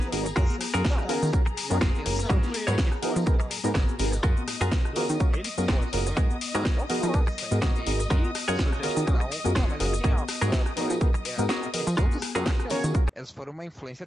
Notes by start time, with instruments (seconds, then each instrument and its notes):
Already playing: string section G#4 A#5
0.02 shaker
0.12 analog synth bass G#1, reed electric piano B3 D#4 F#4 G#4 A#4, open hi-hat, tambourine
0.25 muted clean electric guitar stroke, tambourine, shaker
0.36 analog synth bass F#2, reed electric piano C#4 F4 F#4 G#4 A#4, clean electric guitar F4 F#4 G#4 A#4, kick, tambourine, shaker
0.50 high conga, shaker
0.60 cross-stick, open hi-hat, tambourine
0.74 analog synth bass F#2, reed electric piano C#4 F4 F#4 G#4 A#4, clean electric guitar F4 F#4 G#4 A#4, tambourine, low conga, shaker
0.85 kick, snare, tambourine, shaker
0.98 cross-stick, shaker
1.08 analog synth bass D#3, reed electric piano C#4 F4 F#4 G#4 A#4, open hi-hat, tambourine, high conga
1.22 analog synth bass D#3, tambourine, shaker
1.33 reed electric piano C#4 F4 F#4 G#4 A#4, muted clean electric guitar stroke, kick, tambourine, shaker
1.46 muted clean electric guitar stroke, low conga, shaker
1.57 muted clean electric guitar stroke, open hi-hat, tambourine
1.70 analog synth bass F#2, reed electric piano C#4 F4 F#4 G#4 A#4, tambourine, high conga, shaker
1.81 analog synth bass F#1, clean electric guitar F4 F#4 G#4 A#4, kick, snare, shaker
1.95 shaker
2.05 analog synth bass F#1, reed electric piano C#4 F4 F#4 G#4 A#4, open hi-hat, tambourine
2.19 muted clean electric guitar stroke, tambourine, shaker
2.29 analog synth bass G#2, clean electric guitar B3 F#4 G#4 A#4, reed electric piano B3 D#4 F#4 G#4 A#4, kick, shaker
2.43 snare, high conga, shaker
2.54 open hi-hat, tambourine
2.67 analog synth bass G#2, reed electric piano B3 D#4 F#4 G#4 A#4, clean electric guitar B3 F#4 G#4 C#5, tambourine, low conga, shaker
2.78 kick, snare, tambourine, shaker
2.92 cross-stick, shaker
3.02 analog synth bass F3, reed electric piano B3 D#4 F#4 G#4 A#4, open hi-hat, tambourine, high conga
3.16 analog synth bass F3, tambourine, shaker
3.26 reed electric piano B3 D#4 F#4 G#4 A#4, muted clean electric guitar stroke, kick, tambourine, shaker
3.40 muted clean electric guitar stroke, low conga, shaker
3.50 muted clean electric guitar stroke, open hi-hat, tambourine
3.64 analog synth bass G#2, reed electric piano B3 D#4 F#4 G#4 A#4, tambourine, high conga, shaker
3.74 analog synth bass G#1, clean electric guitar B3 F#4 G#4 A#4, kick, snare, tambourine, shaker
3.89 shaker
3.99 analog synth bass G#1, reed electric piano B3 D#4 F#4 G#4 A#4, open hi-hat, tambourine
4.12 muted clean electric guitar stroke, tambourine, shaker
4.23 analog synth bass F#2, reed electric piano C#4 F4 F#4 G#4 A#4, clean electric guitar F4 F#4 G#4 A#4, string section D#5 D#6, kick, tambourine, shaker
4.37 high conga, shaker
4.48 cross-stick, open hi-hat, tambourine
4.61 analog synth bass F#2, reed electric piano C#4 F4 F#4 G#4 A#4, clean electric guitar F4 F#4 G#4 A#4, tambourine, low conga, shaker
4.72 kick, snare, tambourine, shaker
4.85 cross-stick, shaker
4.96 analog synth bass D#3, reed electric piano C#4 F4 F#4 G#4 A#4, open hi-hat, tambourine, high conga
5.09 analog synth bass D#3, tambourine, shaker
5.20 reed electric piano C#4 F4 F#4 G#4 A#4, muted clean electric guitar stroke, kick, tambourine, shaker
5.34 muted clean electric guitar stroke, low conga, shaker
5.44 muted clean electric guitar stroke, open hi-hat, tambourine
5.58 analog synth bass F#2, reed electric piano C#4 F4 F#4 G#4 A#4, tambourine, high conga, shaker
5.68 analog synth bass F#1, clean electric guitar F4 F#4 G#4 A#4, kick, snare, tambourine, shaker
5.82 shaker
5.93 analog synth bass F#1, reed electric piano C#4 F4 F#4 G#4 A#4, open hi-hat, tambourine
6.06 muted clean electric guitar stroke, tambourine, shaker
6.17 analog synth bass G#2, clean electric guitar B3 F#4 G#4 A#4, reed electric piano B3 D#4 F#4 G#4 A#4, kick, shaker
6.30 high conga, shaker
6.41 open hi-hat, tambourine
6.54 analog synth bass G#2, reed electric piano B3 D#4 F#4 G#4 A#4, clean electric guitar B3 F#4 G#4 A#4, tambourine, low conga, shaker
6.65 kick, snare, tambourine, shaker
6.79 shaker
6.89 analog synth bass F3, reed electric piano B3 D#4 F#4 G#4 A#4, open hi-hat, tambourine, high conga
7.02 analog synth bass F3, tambourine, shaker
7.14 reed electric piano B3 D#4 F#4 G#4 A#4, muted clean electric guitar stroke, kick, tambourine, shaker
7.27 muted clean electric guitar stroke, low conga, shaker
7.38 muted clean electric guitar stroke, open hi-hat, tambourine
7.51 analog synth bass G#2, reed electric piano B3 D#4 F#4 G#4 A#4, tambourine, high conga, shaker
7.62 analog synth bass G#1, clean electric guitar B3 F#4 G#4 A#4, kick, snare, tambourine, shaker
7.76 shaker
7.86 analog synth bass G#1, reed electric piano B3 D#4 F#4 G#4 A#4, open hi-hat, tambourine
7.99 muted clean electric guitar stroke, tambourine, shaker
8.10 analog synth bass F#2, reed electric piano C#4 F4 F#4 G#4 A#4, clean electric guitar F4 F#4 G#4 A#4, kick, tambourine, shaker
8.24 high conga, shaker
8.35 cross-stick, open hi-hat, tambourine
8.48 analog synth bass F#2, reed electric piano C#4 F4 F#4 G#4 A#4, clean electric guitar F4 F#4 G#4 C#5, tambourine, low conga, shaker
8.59 kick, snare, tambourine, shaker
8.73 cross-stick, shaker
8.82 analog synth bass D#3, reed electric piano C#4 F4 F#4 G#4 A#4, open hi-hat, tambourine, high conga
8.96 analog synth bass D#3, tambourine, shaker
9.07 reed electric piano C#4 F4 F#4 G#4 A#4, muted clean electric guitar stroke, kick, tambourine, shaker
9.20 muted clean electric guitar stroke, low conga, shaker
9.31 muted clean electric guitar stroke, open hi-hat, tambourine
9.44 analog synth bass F#2, reed electric piano C#4 F4 F#4 G#4 A#4, tambourine, high conga, shaker
9.55 analog synth bass F#1, clean electric guitar F4 F#4 G#4 C#5, kick, snare, tambourine, shaker
9.69 shaker
9.80 analog synth bass F#1, reed electric piano C#4 F4 F#4 G#4 A#4, open hi-hat, tambourine
9.93 muted clean electric guitar stroke, tambourine, shaker
10.04 analog synth bass G#2, clean electric guitar B3 F#4 G#4 A#4, reed electric piano B3 D#4 F#4 G#4 A#4, kick, tambourine, shaker
10.17 high conga, shaker
10.28 cross-stick, open hi-hat, tambourine
10.41 analog synth bass G#2, reed electric piano B3 D#4 F#4 G#4 A#4, clean electric guitar B3 F#4 G#4 A#4, tambourine, low conga, shaker
10.52 kick, snare, shaker
10.66 cross-stick, shaker
10.76 analog synth bass F3, reed electric piano B3 D#4 F#4 G#4 A#4, open hi-hat, tambourine, high conga
10.90 analog synth bass F3, tambourine, shaker
11.01 reed electric piano B3 D#4 F#4 G#4 A#4, muted clean electric guitar stroke, kick, shaker
11.14 muted clean electric guitar stroke, low conga, shaker
11.25 muted clean electric guitar stroke, open hi-hat, tambourine
11.38 analog synth bass G#2, reed electric piano B3 D#4 F#4 G#4 A#4, tambourine, high conga, shaker
11.49 clean electric guitar B3 F#4 G#4 A#4, snare, shaker
11.63 shaker
11.73 analog synth bass F3, reed electric piano B3 D#4 F#4 G#4 A#4, open hi-hat, tambourine
11.87 analog synth bass F3, muted clean electric guitar stroke, tambourine, shaker
11.97 analog synth bass F#2, reed electric piano C#4 F4 F#4 G#4 A#4, clean electric guitar F4 F#4 G#4 A#4, string section G#4 G#5, kick, shaker
12.11 high conga, shaker
12.22 cross-stick, open hi-hat, tambourine
12.35 analog synth bass F#2, reed electric piano C#4 F4 F#4 G#4 A#4, clean electric guitar F4 F#4 G#4 A#4, tambourine, low conga, shaker
12.46 kick, snare, shaker
12.60 cross-stick, shaker
12.70 analog synth bass D#3, reed electric piano C#4 F4 F#4 G#4 A#4, analog polysynth C#5, open hi-hat, tambourine, high conga
12.84 analog synth bass D#3, tambourine, shaker
12.94 reed electric piano C#4 F4 F#4 G#4 A#4, muted clean electric guitar stroke, kick, shaker